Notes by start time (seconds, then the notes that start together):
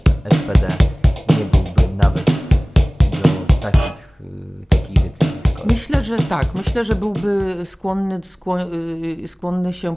0.06 kick, closed hi-hat
0.31 snare, closed hi-hat
0.55 kick, closed hi-hat
0.69 snare
0.80 kick, closed hi-hat
1.04 kick, closed hi-hat
1.16 closed hi-hat
1.29 snare, closed hi-hat
1.53 kick, closed hi-hat
1.66 closed hi-hat
1.78 kick, closed hi-hat
2.02 kick, closed hi-hat
2.15 snare
2.27 snare, closed hi-hat
2.51 kick, closed hi-hat
2.76 kick, closed hi-hat
3.00 kick, closed hi-hat
3.12 snare, closed hi-hat
3.24 snare, closed hi-hat
3.49 kick, closed hi-hat
3.62 closed hi-hat
3.74 kick, crash
4.72 kick, closed hi-hat
4.96 kick, closed hi-hat
5.21 snare, closed hi-hat
5.45 kick, closed hi-hat
5.57 closed hi-hat
5.69 kick, closed hi-hat
5.94 kick, closed hi-hat
6.18 snare, closed hi-hat
6.42 kick, closed hi-hat
6.55 snare
6.67 kick, closed hi-hat
6.91 kick, closed hi-hat
7.03 closed hi-hat
7.15 snare, closed hi-hat
7.40 kick, closed hi-hat
7.64 closed hi-hat
7.88 kick, closed hi-hat
8.26 snare
8.38 snare
8.51 snare